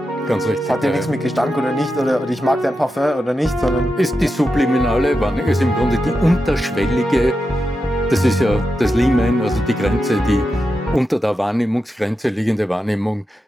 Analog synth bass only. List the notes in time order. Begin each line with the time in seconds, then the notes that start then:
3.45 F#1
3.62 F#1
3.79 F#1
4.12 F#1
4.46 F#1
4.80 F#1
5.13 F#1
5.47 F#2
5.81 F#1
6.15 F#1
6.31 F#1
6.48 F#1
6.82 F#1
7.16 F#1
7.49 F#1
7.83 F#1
8.17 F#2
8.50 F#1
8.84 B1
9.01 B1
9.18 B1
9.52 B1
9.85 B1
10.19 B1
10.53 B1
10.87 F#1